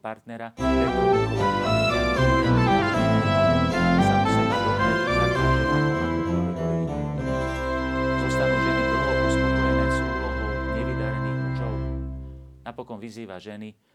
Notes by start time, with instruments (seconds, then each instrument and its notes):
0.57 harpsichord C4 E4 G4, oboe E4, violin section E5
0.61 double bass section C2, cello section C3, harpsichord C3, viola section G4, violin section E5
0.87 double bass section B1, cello section B2, harpsichord B2, oboe G4, violin section G5
1.13 double bass section A1, cello section A2, harpsichord A2, oboe A4, violin section A5
1.36 double bass section G1, cello section G2, harpsichord D4 F4 G4, viola section F4, violin section B5
1.40 harpsichord G2, oboe B4, violin section B5
1.65 double bass section A1, cello section A2, harpsichord A2, oboe E5, violin section E6
1.91 double bass section B1, harpsichord B2, cello section B2, oboe D5, violin section D6
2.13 cello section C3, harpsichord C4 E4 G4, oboe C5, violin section C6
2.17 double bass section C2, harpsichord C3, viola section E4, violin section C6
2.43 double bass section B1, cello section B2, harpsichord B2, oboe B4, violin section B5
2.56 oboe A4, violin section A5
2.68 double bass section G1, cello section G2, harpsichord G2, oboe G4, violin section G5
2.82 oboe F4, violin section F5
2.92 double bass section A1, cello section A2, harpsichord C4 E4 A4, viola section C4, oboe E4, violin section E5
2.96 harpsichord A2
3.21 double bass section G1, cello section G2, harpsichord G2
3.47 double bass section E1, cello section E2, harpsichord E2
3.69 double bass section F1, cello section F2, harpsichord C4 F4 A4, violin section F5
3.73 harpsichord F2, viola section C4, oboe F4, violin section F5
3.99 double bass section G1, cello section G2, harpsichord G2, oboe G4, violin section G5
4.25 double bass section A1, cello section A2, harpsichord A2, oboe A4, violin section A5
4.50 double bass section G1, cello section G2, harpsichord G2 F4 G4, viola section F4, oboe B4, violin section B5
4.79 double bass section A1, harpsichord A2, cello section A2, oboe C5, violin section C6
5.07 double bass section B1, cello section B2, harpsichord B2, oboe D5, violin section D6
5.34 double bass section C2, cello section C3, harpsichord C3 E4 G4, viola section E4, oboe C5, violin section C6
5.65 double bass section D2, cello section D3, harpsichord D3
5.95 double bass section E2, cello section E3, harpsichord E3
6.25 double bass section F2, cello section F3, harpsichord F3
6.56 double bass section E2, cello section E3, harpsichord E3
6.87 double bass section D2, cello section D3, harpsichord D3
7.18 double bass section C2, cello section C3, harpsichord C3, viola section E4, oboe C5, violin section C5 C6
7.26 harpsichord G3
7.34 harpsichord C4
7.41 harpsichord E4
7.47 harpsichord G4
7.55 harpsichord E5